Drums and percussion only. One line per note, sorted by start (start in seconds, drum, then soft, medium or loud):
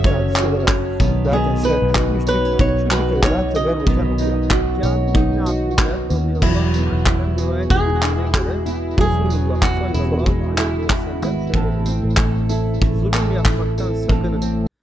0.04 kick loud
0.35 clap loud
0.35 tambourine medium
0.68 kick loud
0.68 clap loud
1.00 kick loud
1.00 tambourine medium
1.64 tambourine medium
1.95 kick loud
1.95 clap loud
2.27 tambourine medium
2.59 kick loud
2.90 clap loud
2.90 tambourine medium
3.23 kick loud
3.23 clap loud
3.55 tambourine medium
3.87 kick loud
4.18 tambourine medium
4.51 kick loud
4.51 clap loud
4.83 tambourine medium
5.15 kick loud
5.46 tambourine medium
5.78 kick loud
5.78 clap loud
6.10 tambourine medium
6.42 kick loud
6.42 crash medium
6.74 tambourine medium
7.06 kick loud
7.06 clap loud
7.38 tambourine medium
7.70 kick loud
8.02 clap medium
8.02 tambourine medium
8.34 kick loud
8.34 clap loud
8.66 tambourine medium
8.98 kick loud
9.30 tambourine medium
9.62 kick loud
9.62 clap loud
9.94 tambourine medium
10.26 kick loud
10.58 clap loud
10.58 tambourine medium
10.90 kick loud
10.90 clap loud
11.22 tambourine medium
11.54 kick loud
11.86 tambourine medium
12.17 kick loud
12.17 clap loud
12.49 tambourine medium
12.82 kick loud
13.13 clap loud
13.13 tambourine medium
13.45 kick loud
13.45 clap loud
13.78 tambourine medium
14.09 kick loud
14.42 tambourine medium